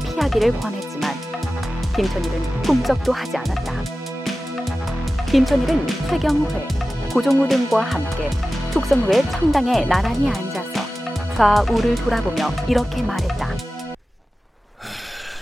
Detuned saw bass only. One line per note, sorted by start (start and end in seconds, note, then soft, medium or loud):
1.63 2.22 E1 loud
2.24 2.53 G1 medium
4.87 5.47 E1 loud
5.48 5.78 G1 loud
8.12 8.71 E1 loud
8.73 9.02 G1 loud
9.33 9.52 E1 loud
11.36 11.95 E1 loud
11.97 12.26 G1 medium